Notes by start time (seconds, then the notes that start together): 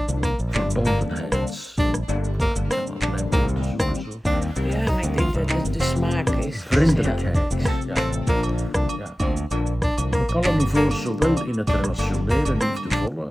0.08 C2 D3 F3 A#3 D4, shaker
0.23 A#3, kick, cross-stick, shaker
0.39 A#1, shaker
0.53 G1 D3 G3 A#3 D4, clap, shaker
0.70 shaker
0.85 D3 G3 A#3 D4, shaker
1.01 shaker
1.16 shaker
1.32 C2 D3 G3 A#3 C4 D4, cross-stick, shaker
1.47 shaker
1.64 shaker
1.77 A#1 D3 G3 A#3 D4, kick, shaker
1.94 cross-stick, shaker
2.08 G1 D3 G3 A#3 D4, shaker
2.24 shaker
2.40 A#3, kick, shaker
2.55 G1 D3 G3 A#3 D4, shaker
2.71 C4, cross-stick, shaker
2.87 shaker
3.01 A#1 D3 G3 A#3 D4, clap, shaker
3.18 shaker
3.32 C2 D#3 G3 A#3 C4, kick, shaker
3.48 shaker
3.63 shaker
3.79 D2 D#3 G3 A#3 C4, kick, cross-stick, shaker
3.95 shaker
4.11 shaker
4.25 D#2 D#3 G3 A#3 C4 D4, kick, shaker
4.42 shaker
4.56 C2 D#3 G3 A#3 C4, shaker
4.72 shaker
4.87 D#4, kick, cross-stick, shaker
5.03 D2 D#3 G3 A#3 C4, shaker
5.18 F4, kick, cross-stick, shaker
5.34 C2, shaker
5.48 D#3 G3 A#3 C4 D#4, clap, shaker
5.65 G1, shaker
5.80 F1 C3 F3 A3 C4, shaker
5.96 shaker
6.11 shaker
6.27 A1 C3 F3 A3 C4 D4, kick, cross-stick, shaker
6.42 shaker
6.58 shaker
6.72 G1 C3 F3 A3 C4, kick, clap, open hi-hat, shaker
6.89 cross-stick, shaker
7.03 F1 C3 F3 A3 C4, shaker
7.19 shaker
7.35 D4, kick, shaker
7.51 F1 C3 F3 A3 C4, shaker
7.65 F3 C4 A4, kick, cross-stick, shaker
7.81 shaker
7.96 A1 C3 F3 A3 C4 A4, cross-stick, clap, open hi-hat, shaker
8.13 shaker
8.27 A#1 D3 F3 A#3 D4, kick, shaker
8.43 high agogo, shaker
8.58 shaker
8.74 C2 D3 F3 A#3 D4, kick, cross-stick, shaker
8.89 high agogo, shaker
9.06 shaker
9.20 D2 D3 F3 A#3 C4 D4, kick, high agogo, shaker
9.37 shaker
9.51 A#1 D3 F3 A#3 D4, high agogo, shaker
9.66 shaker
9.82 D4, kick, cross-stick, shaker
9.98 C2 D3 F3 A#3 D4, high agogo, shaker
10.13 A#3, kick, cross-stick, shaker
10.29 A#1, high agogo, shaker
10.43 G1 D3 G3 A#3 D4, clap, shaker
10.60 high agogo, shaker
10.75 D3 G3 A#3 D4, shaker
10.91 high agogo, shaker
11.06 shaker
11.22 C2 D3 G3 A#3 C4 D4, cross-stick, shaker
11.37 high agogo, shaker
11.54 shaker
11.67 A#1 D3 G3 A#3 D4, kick, high agogo, shaker
11.84 cross-stick, shaker
11.98 G1 D3 G3 A#3 D4, high agogo, shaker
12.14 shaker
12.29 A#3, kick, shaker
12.45 G1 D3 G3 A#3 D4, high agogo, shaker
12.61 C4, cross-stick, shaker
12.76 high agogo, shaker
12.91 A#1 D3 G3 A#3 D4, clap, shaker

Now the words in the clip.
verbondenheid. Ja, ik kan allerlei woorden zoeken zo. Ja, maar ik denk dat de, de smaak is... Vriendelijkheid, ja. ja. ja. Op alle niveaus, zowel in het relationele, liefdevolle